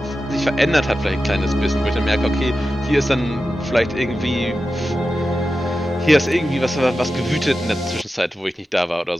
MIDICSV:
0, 0, Header, 1, 9, 480
1, 0, Start_track
1, 0, Tempo, 769231
1, 193, Time_signature, 4, 2, 24, 8
1, 5003, End_track
2, 0, Start_track
2, 0, Title_t, "Synth texture"
2, 0, Program_c, 0, 99
2, 0, Note_on_c, 0, 64, 47
2, 0, Note_on_c, 0, 75, 51
2, 0, Note_on_c, 0, 80, 48
2, 167, Note_off_c, 0, 80, 0
2, 178, Note_off_c, 0, 75, 0
2, 181, Note_off_c, 0, 64, 0
2, 185, Note_on_c, 0, 80, 49
2, 186, Note_on_c, 0, 75, 48
2, 189, Note_on_c, 0, 64, 45
2, 2084, Note_off_c, 0, 75, 0
2, 2084, Note_off_c, 0, 80, 0
2, 2086, Note_off_c, 0, 64, 0
2, 2118, Note_on_c, 0, 65, 45
2, 2119, Note_on_c, 0, 72, 49
2, 2119, Note_on_c, 0, 80, 51
2, 4011, Note_off_c, 0, 80, 0
2, 4035, Note_off_c, 0, 65, 0
2, 4036, Note_off_c, 0, 72, 0
2, 4042, Note_on_c, 0, 80, 38
2, 4047, Note_on_c, 0, 72, 49
2, 4049, Note_on_c, 0, 65, 46
2, 5003, Note_off_c, 0, 65, 0
2, 5003, Note_off_c, 0, 72, 0
2, 5003, Note_off_c, 0, 80, 0
2, 5003, End_track
3, 0, Start_track
3, 0, Title_t, "Violin section"
3, 0, Program_c, 1, 48
3, 0, Note_on_c, 1, 75, 58
3, 164, Note_off_c, 1, 75, 0
3, 195, Note_on_c, 1, 75, 57
3, 2089, Note_off_c, 1, 75, 0
3, 2114, Note_on_c, 1, 72, 49
3, 4009, Note_off_c, 1, 72, 0
3, 4037, Note_on_c, 1, 72, 35
3, 5003, Note_off_c, 1, 72, 0
3, 5003, End_track
4, 0, Start_track
4, 0, Title_t, "Viola section"
4, 0, Program_c, 2, 48
4, 0, Note_on_c, 2, 56, 52
4, 0, Note_on_c, 2, 64, 49
4, 170, Note_off_c, 2, 56, 0
4, 170, Note_off_c, 2, 64, 0
4, 197, Note_on_c, 2, 56, 44
4, 199, Note_on_c, 2, 64, 44
4, 2090, Note_off_c, 2, 56, 0
4, 2091, Note_off_c, 2, 64, 0
4, 2123, Note_on_c, 2, 65, 39
4, 2124, Note_on_c, 2, 56, 42
4, 4013, Note_off_c, 2, 65, 0
4, 4014, Note_off_c, 2, 56, 0
4, 4034, Note_on_c, 2, 56, 26
4, 4036, Note_on_c, 2, 65, 30
4, 5003, Note_off_c, 2, 56, 0
4, 5003, Note_off_c, 2, 65, 0
4, 5003, End_track
5, 0, Start_track
5, 0, Title_t, "Cello section"
5, 0, Program_c, 3, 48
5, 0, Note_on_c, 3, 49, 44
5, 99, Note_off_c, 3, 49, 0
5, 194, Note_on_c, 3, 49, 62
5, 338, Note_off_c, 3, 49, 0
5, 429, Note_on_c, 3, 49, 37
5, 574, Note_off_c, 3, 49, 0
5, 675, Note_on_c, 3, 49, 40
5, 818, Note_off_c, 3, 49, 0
5, 910, Note_on_c, 3, 61, 46
5, 1055, Note_off_c, 3, 61, 0
5, 1147, Note_on_c, 3, 49, 61
5, 1293, Note_off_c, 3, 49, 0
5, 1391, Note_on_c, 3, 61, 40
5, 1535, Note_off_c, 3, 61, 0
5, 1629, Note_on_c, 3, 49, 38
5, 1774, Note_off_c, 3, 49, 0
5, 1868, Note_on_c, 3, 49, 42
5, 2013, Note_off_c, 3, 49, 0
5, 2104, Note_on_c, 3, 41, 49
5, 2251, Note_off_c, 3, 41, 0
5, 2341, Note_on_c, 3, 41, 31
5, 2489, Note_off_c, 3, 41, 0
5, 2589, Note_on_c, 3, 41, 36
5, 2734, Note_off_c, 3, 41, 0
5, 2827, Note_on_c, 3, 53, 37
5, 2973, Note_off_c, 3, 53, 0
5, 3066, Note_on_c, 3, 41, 46
5, 3212, Note_off_c, 3, 41, 0
5, 3308, Note_on_c, 3, 53, 33
5, 3454, Note_off_c, 3, 53, 0
5, 3548, Note_on_c, 3, 41, 34
5, 3693, Note_off_c, 3, 41, 0
5, 3786, Note_on_c, 3, 41, 30
5, 3932, Note_off_c, 3, 41, 0
5, 4023, Note_on_c, 3, 41, 33
5, 4170, Note_off_c, 3, 41, 0
5, 4271, Note_on_c, 3, 41, 28
5, 4415, Note_off_c, 3, 41, 0
5, 4514, Note_on_c, 3, 41, 26
5, 4658, Note_off_c, 3, 41, 0
5, 4756, Note_on_c, 3, 53, 27
5, 4899, Note_off_c, 3, 53, 0
5, 5003, End_track
6, 0, Start_track
6, 0, Title_t, "Cello section"
6, 0, Program_c, 4, 48
6, 0, Note_on_c, 4, 37, 52
6, 165, Note_off_c, 4, 37, 0
6, 190, Note_on_c, 4, 37, 49
6, 2086, Note_off_c, 4, 37, 0
6, 2118, Note_on_c, 4, 41, 47
6, 4010, Note_off_c, 4, 41, 0
6, 4032, Note_on_c, 4, 41, 33
6, 5003, Note_off_c, 4, 41, 0
6, 5003, End_track
7, 0, Start_track
7, 0, Title_t, "Synth drone"
7, 0, Program_c, 5, 95
7, 0, Note_on_c, 5, 37, 71
7, 192, Note_off_c, 5, 37, 0
7, 200, Note_on_c, 5, 37, 60
7, 2092, Note_off_c, 5, 37, 0
7, 2115, Note_on_c, 5, 41, 64
7, 4030, Note_off_c, 5, 41, 0
7, 4037, Note_on_c, 5, 41, 62
7, 5003, Note_off_c, 5, 41, 0
7, 5003, End_track
8, 0, Start_track
8, 0, Title_t, "Double bass section"
8, 0, Program_c, 6, 48
8, 0, Note_on_c, 6, 37, 63
8, 168, Note_off_c, 6, 37, 0
8, 194, Note_on_c, 6, 37, 59
8, 2089, Note_off_c, 6, 37, 0
8, 2117, Note_on_c, 6, 29, 55
8, 4010, Note_off_c, 6, 29, 0
8, 4034, Note_on_c, 6, 29, 37
8, 5003, Note_off_c, 6, 29, 0
8, 5003, End_track
9, 0, Start_track
9, 0, Title_t, "Riser"
9, 0, Program_c, 7, 103
9, 2116, Note_on_c, 7, 60, 53
9, 5003, Note_off_c, 7, 60, 0
9, 5003, End_track
0, 0, End_of_file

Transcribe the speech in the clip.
sich verändert hat, vielleicht ein kleines bisschen, wo ich dann merke, okay, hier ist dann vielleicht irgendwie. Hier ist irgendwie was, was gewütet in der Zwischenzeit, wo ich nicht da war oder